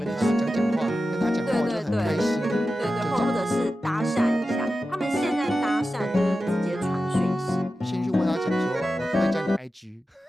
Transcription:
0.00 0.13 F#2 medium
0.06 0.20 G#3 medium
0.06 0.22 B4 medium
0.21 0.39 G#3 medium
0.21 0.44 A#3 medium
0.21 0.39 A#3 medium
0.21 0.39 C#4 medium
0.21 0.39 F#4 medium
0.21 0.48 C#5 medium
0.47 0.54 B3 medium
0.47 0.54 D#5 medium
0.54 0.72 G#3 soft
0.54 0.70 A#3 medium
0.54 0.73 A#3 soft
0.54 0.73 C#4 soft
0.54 0.72 F#4 medium
0.54 0.70 C#5 medium
0.71 0.76 A#3 medium
0.71 0.75 C#5 medium
0.76 0.80 G#3 soft
0.76 0.80 B4 medium
0.76 0.88 C#5 medium
0.81 0.87 A#3 medium
0.88 1.12 D#3 soft
0.88 1.67 F#3 medium
0.88 1.67 A#4 medium
1.21 1.38 A#3 medium
1.21 1.38 C#4 medium
1.21 1.38 D#4 medium
1.21 1.38 F#4 medium
1.52 1.70 A#3 medium
1.52 1.70 C#4 medium
1.52 1.70 D#4 medium
1.52 1.70 F#4 medium
1.87 2.11 G#2 medium
2.05 2.19 F#3 medium
2.05 2.20 A#4 medium
2.18 2.42 G#3 medium
2.18 2.36 A#3 medium
2.18 2.36 B3 medium
2.18 2.36 D#4 medium
2.18 2.37 G#4 medium
2.18 2.44 B4 medium
2.42 2.49 A#3 medium
2.42 2.51 C#5 medium
2.50 2.66 G#3 medium
2.50 2.69 A#3 medium
2.50 2.70 B3 soft
2.50 2.70 D#4 soft
2.50 2.69 G#4 medium
2.50 2.65 B4 medium
2.67 2.82 G#3 medium
2.67 2.84 B4 medium
2.82 3.10 A#2 medium
2.82 3.64 F3 medium
2.82 3.63 G#4 medium
3.17 3.35 A#3 medium
3.17 3.35 C#4 medium
3.17 3.35 F4 medium
3.17 3.35 G#4 medium
3.50 3.68 A#3 medium
3.50 3.68 C#4 medium
3.50 3.68 F4 medium
3.50 3.68 G#4 medium
3.83 4.08 D#3 medium
4.00 4.15 A#3 medium
4.00 4.17 C#5 medium
4.17 4.34 A#3 medium
4.17 4.41 A#3 medium
4.17 4.34 C#4 medium
4.17 4.35 D#4 medium
4.17 4.35 F#4 medium
4.17 4.44 D#5 medium
4.42 4.49 C#4 medium
4.42 4.51 F5 medium
4.49 4.66 A#3 medium
4.49 4.67 A#3 medium
4.49 4.67 C#4 soft
4.49 4.67 D#4 soft
4.49 4.67 F#4 medium
4.49 4.67 D#5 medium
4.67 4.82 B3 medium
4.67 4.82 D#5 medium
4.82 5.07 D3 medium
5.01 5.15 C#4 medium
5.01 5.17 F5 medium
5.13 5.32 B3 medium
5.13 5.32 C#4 medium
5.13 5.32 D4 medium
5.13 5.22 D4 medium
5.13 5.32 F#4 medium
5.13 5.23 F#5 loud
5.22 5.29 F4 medium
5.22 5.29 G#5 medium
5.30 5.41 D4 medium
5.30 5.42 F#5 medium
5.41 5.50 F4 medium
5.41 5.49 G#5 medium
5.48 5.66 B3 medium
5.48 5.66 C#4 medium
5.48 5.66 D4 soft
5.48 5.66 D4 medium
5.48 5.66 F#4 medium
5.48 5.65 F#5 medium
5.66 5.81 D4 medium
5.66 5.80 F#5 medium
5.81 6.06 C#3 medium
6.00 6.14 G#3 medium
6.00 6.15 B4 medium
6.14 6.32 F#3 medium
6.14 6.32 G#3 medium
6.14 6.39 G#3 medium
6.14 6.32 C#4 medium
6.14 6.32 F#4 medium
6.14 6.40 C#5 medium
6.40 6.47 G#3 medium
6.40 6.48 B4 medium
6.47 6.71 F3 medium
6.47 6.65 F3 soft
6.47 6.65 G#3 soft
6.47 6.65 C#4 soft
6.47 6.65 D#4 medium
6.47 6.75 A#4 medium
6.73 6.80 F3 soft
6.73 6.82 G#4 medium
6.80 7.05 F#2 soft
6.80 7.61 C#3 medium
6.80 7.61 F#4 medium
7.14 7.32 F#3 medium
7.14 7.31 A#3 medium
7.14 7.31 C#4 medium
7.14 7.32 F4 medium
7.48 7.65 F#3 soft
7.48 7.65 A#3 soft
7.48 7.65 C#4 medium
7.48 7.66 F4 medium
7.80 8.06 B2 medium
8.13 8.31 F#3 medium
8.13 8.31 B3 medium
8.13 8.31 C#4 medium
8.13 8.31 D#4 medium
8.35 8.48 F#4 medium
8.35 8.49 A#4 medium
8.47 8.64 F#3 soft
8.47 8.64 B3 soft
8.47 8.64 C#4 soft
8.47 8.65 D#4 medium
8.47 8.72 F#4 medium
8.47 8.75 B4 medium
8.74 8.80 A#4 medium
8.74 8.79 C#5 medium
8.80 9.05 E2 medium
8.80 8.97 C#5 medium
8.80 8.97 E5 medium
8.99 9.12 B4 medium
8.99 9.14 D#5 medium
9.13 9.31 G3 medium
9.13 9.31 B3 medium
9.13 9.31 C#4 medium
9.13 9.31 E4 medium
9.13 9.30 G4 medium
9.13 9.30 C#5 loud
9.33 9.46 G4 medium
9.33 9.46 B4 medium
9.47 9.57 G3 medium
9.47 9.57 B3 soft
9.47 9.57 C#4 soft
9.47 9.57 E4 medium
9.47 9.57 G4 medium
9.47 9.57 B4 medium

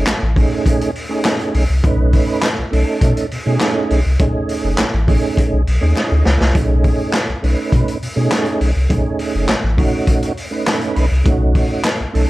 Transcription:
0.00 0.13 A3 medium
0.00 0.13 C#4 medium
0.00 0.13 D#4 medium
0.00 0.13 G#4 medium
0.07 0.14 A1 soft
0.07 snare loud
0.07 clap loud
0.07 closed hi-hat loud
0.22 0.45 A1 loud
0.36 0.90 A3 loud
0.36 0.91 C#4 medium
0.36 0.91 D#4 loud
0.36 0.91 G#4 loud
0.36 kick loud
0.36 open hi-hat medium
0.66 kick loud
0.66 closed hi-hat medium
0.81 closed hi-hat medium
0.95 open hi-hat medium
1.09 1.64 A3 medium
1.09 1.64 C#4 medium
1.09 1.64 D#4 medium
1.09 1.65 G#4 loud
1.25 snare loud
1.25 clap medium
1.25 clap loud
1.25 closed hi-hat medium
1.40 closed hi-hat soft
1.54 1.66 B1 loud
1.54 open hi-hat medium
1.70 1.81 C2 medium
1.83 2.19 B1 loud
1.83 2.48 A3 loud
1.83 2.49 C#4 medium
1.83 2.49 D#4 medium
1.83 2.49 B4 loud
1.83 kick loud
1.83 closed hi-hat medium
2.13 kick medium
2.13 open hi-hat medium
2.42 snare loud
2.42 clap loud
2.42 closed hi-hat loud
2.44 clap loud
2.58 2.64 B1 soft
2.71 2.84 B1 loud
2.71 3.26 A3 loud
2.71 3.26 C#4 medium
2.71 3.26 D#4 medium
2.71 3.27 A4 loud
2.71 open hi-hat medium
3.01 3.13 B2 loud
3.01 kick loud
3.01 closed hi-hat loud
3.17 closed hi-hat medium
3.31 3.38 B2 medium
3.31 open hi-hat medium
3.46 3.58 B2 loud
3.46 4.00 A3 loud
3.46 4.00 C#4 loud
3.46 4.00 D#4 loud
3.46 4.01 G#4 loud
3.60 snare loud
3.60 clap medium
3.60 closed hi-hat loud
3.90 4.02 B1 loud
3.90 open hi-hat medium
4.06 4.17 C2 medium
4.19 4.31 B1 loud
4.19 4.84 A3 medium
4.19 4.85 C#4 medium
4.19 4.85 D#4 medium
4.19 4.85 G#4 loud
4.19 kick loud
4.19 closed hi-hat medium
4.49 open hi-hat medium
4.64 4.75 F#1 medium
4.78 4.85 A1 soft
4.78 snare loud
4.78 clap loud
4.78 closed hi-hat loud
4.80 clap loud
4.94 5.17 A1 loud
5.07 5.62 A3 loud
5.07 5.62 C#4 medium
5.07 5.62 D#4 loud
5.07 5.63 G#4 loud
5.07 kick medium
5.07 open hi-hat medium
5.37 kick medium
5.37 closed hi-hat loud
5.53 5.64 B1 medium
5.67 5.79 B1 medium
5.67 open hi-hat medium
5.81 5.94 D#2 medium
5.81 6.35 A3 medium
5.81 6.35 C#4 medium
5.81 6.36 D#4 medium
5.81 6.36 G#4 loud
5.96 6.24 D#5 medium
5.96 snare medium
5.96 clap medium
6.12 6.23 D2 loud
6.25 6.38 C#2 loud
6.25 6.53 B4 medium
6.25 snare loud
6.41 6.52 C2 medium
6.41 snare loud
6.55 6.90 B1 loud
6.55 7.20 A3 loud
6.55 7.20 C#4 medium
6.55 7.20 D#4 medium
6.55 6.62 G4 medium
6.55 kick loud
6.55 closed hi-hat loud
6.63 7.24 G#4 medium
6.84 kick medium
6.84 open hi-hat medium
7.13 snare loud
7.13 clap loud
7.13 closed hi-hat loud
7.15 clap loud
7.29 7.35 B1 soft
7.43 7.55 B1 medium
7.43 7.97 A3 medium
7.43 7.97 C#4 medium
7.43 7.98 D#4 medium
7.43 7.98 B4 loud
7.43 open hi-hat medium
7.72 7.84 B2 loud
7.72 kick medium
7.72 closed hi-hat medium
7.88 closed hi-hat medium
8.02 8.08 B2 soft
8.02 open hi-hat medium
8.16 8.28 B2 loud
8.16 8.70 A3 loud
8.16 8.71 C#4 medium
8.16 8.71 D#4 medium
8.16 8.71 G#4 loud
8.31 snare loud
8.31 clap medium
8.31 closed hi-hat medium
8.46 closed hi-hat medium
8.61 8.73 B1 medium
8.61 open hi-hat medium
8.76 8.88 C2 medium
8.89 9.02 B1 loud
8.89 9.54 A3 medium
8.89 9.55 C#4 medium
8.89 9.55 D#4 medium
8.89 9.55 G#4 loud
8.89 kick loud
8.89 closed hi-hat medium
9.19 open hi-hat medium
9.35 9.46 F#1 loud
9.49 9.55 A1 soft
9.49 snare loud
9.49 clap loud
9.49 closed hi-hat loud
9.50 clap loud
9.63 9.87 A1 medium
9.77 10.32 A3 loud
9.77 10.32 C#4 medium
9.77 10.32 D#4 medium
9.77 10.33 F#4 loud
9.77 kick loud
9.77 open hi-hat medium
10.07 kick medium
10.07 closed hi-hat loud
10.22 closed hi-hat medium
10.37 open hi-hat medium
10.51 11.05 A3 loud
10.51 11.06 C#4 medium
10.51 11.06 D#4 medium
10.51 11.06 B4 medium
10.67 snare loud
10.67 clap medium
10.67 closed hi-hat loud
10.81 closed hi-hat medium
10.96 11.08 B1 medium
10.96 open hi-hat medium
11.11 11.23 C2 medium
11.24 11.61 B1 loud
11.24 11.89 A3 medium
11.24 11.90 C#4 medium
11.24 11.90 D#4 medium
11.24 11.90 F#4 loud
11.24 kick loud
11.24 closed hi-hat medium
11.55 kick medium
11.55 open hi-hat medium
11.84 snare loud
11.84 clap loud
11.84 closed hi-hat loud
12.00 12.06 B1 medium
12.13 12.26 B1 loud
12.13 12.30 A3 medium
12.13 12.30 C#4 medium
12.13 12.30 D#4 medium
12.13 12.30 A4 loud
12.13 open hi-hat medium

